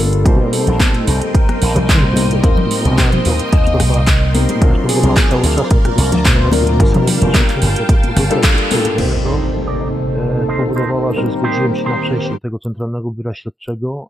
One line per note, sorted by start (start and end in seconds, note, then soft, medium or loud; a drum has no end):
0.00 0.23 G1 medium
0.00 0.22 G3 medium
0.00 0.22 A#3 medium
0.00 0.23 D4 medium
0.00 0.23 F4 medium
0.00 0.23 A4 medium
0.13 closed hi-hat soft
0.25 0.38 C2 medium
0.25 2.13 G3 medium
0.25 2.13 A#3 medium
0.25 4.58 A#3 medium
0.25 2.14 C4 medium
0.25 2.14 D#4 medium
0.25 2.14 C5 loud
0.25 4.58 D#5 medium
0.25 2.42 G5 medium
0.25 6.76 C6 medium
0.25 kick loud
0.25 closed hi-hat medium
0.53 1.36 A4 medium
0.53 open hi-hat loud
0.67 0.78 A#1 medium
0.67 closed hi-hat soft
0.67 muted conga soft
0.80 kick loud
0.80 cross-stick medium
0.80 clap loud
0.80 closed hi-hat medium
0.80 high conga medium
0.94 closed hi-hat soft
1.07 1.20 C2 medium
1.07 open hi-hat medium
1.22 closed hi-hat soft
1.35 1.89 A#4 medium
1.35 kick loud
1.35 closed hi-hat medium
1.49 cross-stick medium
1.49 closed hi-hat soft
1.49 high conga medium
1.62 1.74 A#1 medium
1.62 open hi-hat loud
1.76 2.41 C2 medium
1.76 closed hi-hat medium
1.76 muted conga soft
1.76 low conga medium
1.89 2.40 C5 loud
1.89 kick loud
1.89 clap loud
1.89 closed hi-hat medium
2.16 2.41 G3 medium
2.16 2.41 A#3 medium
2.16 2.41 C4 medium
2.16 2.41 D#4 medium
2.16 2.41 A#4 medium
2.16 open hi-hat medium
2.16 muted conga medium
2.16 high conga medium
2.31 closed hi-hat soft
2.42 2.56 D#2 loud
2.42 4.31 G3 medium
2.42 4.31 A#3 medium
2.42 4.32 C4 medium
2.42 4.32 D#4 medium
2.42 4.32 A#4 loud
2.42 2.95 C5 loud
2.42 4.60 G5 medium
2.42 kick loud
2.42 closed hi-hat medium
2.57 low conga medium
2.71 open hi-hat loud
2.85 2.96 C2 medium
2.85 closed hi-hat medium
2.85 muted conga soft
2.98 3.49 C5 medium
2.98 kick loud
2.98 cross-stick medium
2.98 clap loud
2.98 closed hi-hat medium
2.98 high conga medium
3.12 closed hi-hat soft
3.12 low conga medium
3.25 3.38 D#2 medium
3.25 open hi-hat medium
3.39 closed hi-hat soft
3.52 3.82 D#2 loud
3.52 4.31 D#5 loud
3.52 kick loud
3.52 closed hi-hat medium
3.67 closed hi-hat soft
3.67 high conga medium
3.80 4.46 C2 medium
3.80 cross-stick medium
3.80 open hi-hat medium
3.80 muted conga medium
3.94 closed hi-hat soft
4.07 kick loud
4.07 clap loud
4.07 closed hi-hat medium
4.34 4.59 G3 medium
4.34 4.59 A#3 medium
4.34 4.59 C4 medium
4.34 4.59 D#4 medium
4.34 4.59 A#4 medium
4.34 open hi-hat medium
4.34 high conga medium
4.49 closed hi-hat soft
4.49 muted conga medium
4.61 4.74 D2 medium
4.61 6.49 F#3 medium
4.61 6.50 C4 medium
4.61 6.50 D4 medium
4.61 6.50 F4 medium
4.61 6.78 A#4 medium
4.61 6.50 A#4 loud
4.61 6.78 D5 medium
4.61 kick loud
4.61 closed hi-hat medium
4.89 5.65 G#4 loud
4.89 open hi-hat loud
5.03 5.15 C2 medium
5.03 closed hi-hat medium
5.03 muted conga soft
5.16 kick loud
5.16 cross-stick medium
5.16 clap loud
5.16 closed hi-hat medium
5.16 high conga medium
5.31 closed hi-hat soft
5.44 5.56 D2 medium
5.44 open hi-hat medium
5.58 closed hi-hat medium
5.64 5.72 C5 medium
5.70 6.26 A#4 loud
5.70 kick loud
5.70 closed hi-hat medium
5.85 cross-stick medium
5.85 closed hi-hat soft
5.85 high conga medium
5.98 6.10 C2 medium
5.98 open hi-hat medium
6.12 6.77 D2 medium
6.12 closed hi-hat soft
6.12 muted conga medium
6.12 low conga medium
6.24 6.53 C5 loud
6.24 kick medium
6.24 clap loud
6.24 closed hi-hat medium
6.52 6.77 F#3 medium
6.52 6.77 C4 medium
6.52 6.77 D4 medium
6.52 6.77 F4 medium
6.52 8.43 A#4 loud
6.52 6.77 A#4 medium
6.52 open hi-hat medium
6.52 muted conga medium
6.52 high conga medium
6.67 closed hi-hat soft
6.79 6.92 G1 loud
6.79 8.28 G3 medium
6.79 8.28 A#3 medium
6.79 8.28 D4 medium
6.79 8.28 F4 medium
6.79 8.29 A#4 loud
6.79 8.96 F5 medium
6.79 8.96 G5 medium
6.79 8.96 A5 medium
6.79 kick loud
6.79 closed hi-hat medium
6.94 closed hi-hat soft
6.94 low conga medium
7.07 open hi-hat loud
7.07 low conga medium
7.22 7.33 F1 medium
7.22 closed hi-hat medium
7.22 muted conga medium
7.34 kick medium
7.34 cross-stick medium
7.34 clap loud
7.34 closed hi-hat medium
7.34 high conga medium
7.49 clap soft
7.49 closed hi-hat soft
7.62 7.74 G1 medium
7.62 open hi-hat medium
7.76 closed hi-hat soft
7.89 kick loud
7.89 closed hi-hat medium
8.03 closed hi-hat soft
8.03 high conga medium
8.16 8.29 G1 medium
8.16 cross-stick medium
8.16 open hi-hat medium
8.16 muted conga medium
8.30 8.68 G3 medium
8.30 8.68 A#3 medium
8.30 8.68 D4 medium
8.30 8.68 F4 medium
8.30 8.68 A4 loud
8.30 closed hi-hat medium
8.43 kick loud
8.43 clap loud
8.43 closed hi-hat medium
8.58 closed hi-hat soft
8.71 8.95 G3 medium
8.71 8.95 A#3 medium
8.71 8.95 D4 medium
8.71 8.96 F4 medium
8.71 8.96 A4 loud
8.71 open hi-hat medium
8.71 high conga medium
8.85 closed hi-hat medium
8.85 muted conga medium
8.97 11.14 C3 medium
8.97 11.13 G3 medium
8.97 11.13 A#3 medium
8.97 12.38 A#3 medium
8.97 11.14 C4 medium
8.97 11.14 D#4 medium
8.97 12.38 C5 medium
8.97 11.14 C5 medium
8.97 crash medium
8.97 impact medium
9.25 9.46 D#4 loud
9.25 9.46 A#4 medium
9.25 9.46 C5 loud
9.54 11.13 A4 medium
9.67 9.87 D#4 medium
9.67 9.87 A#4 medium
9.67 9.88 D5 medium
10.07 muted clean electric guitar stroke soft
10.48 10.62 D#4 loud
10.48 10.62 A#4 medium
10.48 10.62 C5 loud
10.76 10.89 D#4 medium
10.76 10.89 A#4 medium
10.76 10.89 C5 medium
11.03 muted clean electric guitar stroke soft
11.16 12.38 D#3 medium
11.16 12.38 G3 medium
11.16 12.38 A#3 medium
11.16 12.38 C4 medium
11.16 12.38 D#4 medium
11.16 12.38 G4 medium
11.16 12.27 A#4 loud
11.16 12.38 A#4 medium
11.43 11.64 D#4 loud
11.43 11.65 G4 loud
11.43 11.65 C5 loud
11.85 12.06 D#4 medium
11.85 12.06 G4 medium
11.85 12.06 C5 medium
12.25 12.38 C5 loud
12.25 muted clean electric guitar stroke soft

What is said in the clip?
lojalności, szacunku przede wszystkim, bo miałem do Krzysztofa i zresztą go mam cały czas, mimo tego, że jesteśmy na emeryturze, niesamowity szacunek jako człowieka, jako przełożonego, e, powodowała, że zgodziłem się na przejście do tego Centralnego Biura Śledczego.